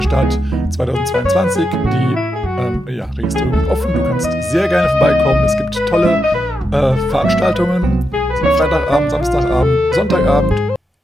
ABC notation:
X:1
M:4/4
L:1/8
Q:"Swing" 1/4=201
K:C#m
V:1 name="Alto saxophone"
G2 z4 G B | c B G2 F2 E G | F2 z4 G A- | A c2 B d4- |
d6 B d | e d B2 z2 A c | e d B2 z2 G B | c B2 =D2 ^E3 |
A2 B ^B3 G B |]
V:2 name="Trumpet"
G2 z4 G B | c B G2 F2 E G | F2 z4 G A- | A c2 B d4- |
d6 B d | e d B2 z2 A c | e d B2 z2 G B | c B2 =D2 ^E3 |
A2 B ^B4 z |]
V:3 name="Hollow-body jazz guitar"
z [E,B,D] z [E,B,D] z4 | z3 [E,A,C]3 z2 | z4 z [E,A,C]3 | z2 [E,B,D]3 z3 |
z [E,B,D]3 z4 | [G,CE] z6 z | [F,B,^B,] z3 [F,=B,^B,] z3 | [E,B,D] z6 z |
z3 [F,^B,D]3 z2 |]
V:4 name="Upright bass" clef=bass
C,,4 E,,4 | F,,4 A,,4 | F,,2 C,2 C,,2- (3C,, E,, =D,, | C,,3 z E,,4 |
C,,3 B,,, G,,,4 | A,,,2 ^A,,,2 E,,,4 | G,,,3 z ^B,,,2 =B,,,2 | C,,3 A,,, ^A,,,2- (3A,,, =D,, ^B,,, |
D,,4 G,,,2 G,,2 |]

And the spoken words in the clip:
statt, 2022. Die ähm, ja, Registrierung ist offen. Du kannst sehr gerne vorbeikommen. Es gibt tolle äh, Veranstaltungen. Freitagabend, Samstagabend, Sonntagabend.